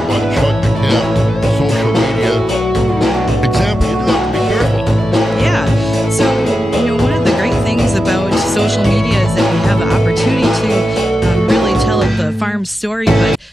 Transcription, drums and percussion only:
0.10 closed hi-hat
0.36 kick, closed hi-hat
0.63 kick, closed hi-hat
0.89 snare, closed hi-hat
1.16 kick, closed hi-hat
1.42 kick, closed hi-hat
1.68 snare, closed hi-hat
1.94 snare, closed hi-hat
2.22 closed hi-hat
2.49 closed hi-hat
2.75 kick, closed hi-hat
3.01 snare, closed hi-hat
3.28 kick, closed hi-hat
3.55 kick, closed hi-hat
3.81 closed hi-hat
4.07 snare, closed hi-hat
4.34 open hi-hat
4.60 kick, closed hi-hat
4.86 kick, closed hi-hat
5.13 snare, closed hi-hat
5.40 kick, closed hi-hat
5.67 kick, closed hi-hat
5.93 closed hi-hat
6.19 snare, closed hi-hat
6.46 closed hi-hat
6.72 closed hi-hat
6.99 kick, closed hi-hat
7.25 snare, closed hi-hat
7.52 kick, closed hi-hat
7.79 kick, closed hi-hat
8.05 closed hi-hat
8.31 snare, closed hi-hat
8.58 closed hi-hat
8.84 kick, closed hi-hat
9.11 kick, closed hi-hat
9.37 snare, closed hi-hat
9.64 kick, closed hi-hat
9.90 kick, closed hi-hat
10.16 snare, closed hi-hat
10.42 snare, closed hi-hat
10.70 closed hi-hat
10.96 closed hi-hat
11.22 kick, closed hi-hat
11.48 snare, closed hi-hat
11.75 kick, closed hi-hat
12.01 kick, crash
13.07 kick, crash, tambourine

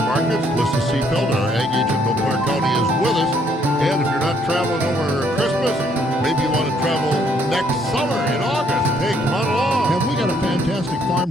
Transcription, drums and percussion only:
0.15 pandeiro
0.30 pandeiro
0.43 pandeiro
0.57 pandeiro
0.73 pandeiro
0.88 pandeiro
1.02 pandeiro
1.16 pandeiro
1.32 pandeiro
1.47 pandeiro
1.60 pandeiro
1.73 pandeiro
1.89 pandeiro
2.04 pandeiro
2.17 pandeiro
2.31 pandeiro
2.47 pandeiro
2.62 pandeiro
2.75 pandeiro
2.89 pandeiro
3.04 pandeiro
3.20 pandeiro
3.33 pandeiro
3.47 pandeiro
3.63 pandeiro
3.79 pandeiro
3.91 pandeiro
4.05 pandeiro
4.21 pandeiro
4.36 pandeiro
4.50 pandeiro
4.64 pandeiro
4.80 pandeiro
4.95 pandeiro
5.09 pandeiro
5.22 pandeiro
5.38 pandeiro
5.53 pandeiro
5.67 pandeiro
5.80 pandeiro
5.96 pandeiro
6.11 pandeiro
6.24 pandeiro
6.38 pandeiro
6.54 pandeiro
6.69 pandeiro
6.82 pandeiro
6.96 pandeiro
7.11 pandeiro
7.27 pandeiro
7.39 pandeiro
7.53 pandeiro
7.69 pandeiro
7.84 pandeiro
7.97 pandeiro
8.11 pandeiro
8.27 pandeiro
8.42 pandeiro
8.55 pandeiro
8.68 pandeiro
8.85 pandeiro
9.00 pandeiro
9.13 pandeiro
9.27 pandeiro
9.42 pandeiro
9.58 pandeiro
9.71 pandeiro
9.84 pandeiro
10.00 pandeiro
10.16 pandeiro
10.29 pandeiro
10.43 pandeiro
10.59 pandeiro
10.75 pandeiro
10.87 pandeiro
11.01 pandeiro
11.17 pandeiro

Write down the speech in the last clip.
markets. Lyssa Seefeldt, our ag agent in Eau Claire County, is with us. And if you're not traveling over Christmas, Maybe you want to travel next summer in August. Hey, come on along. Have we got a fantastic farm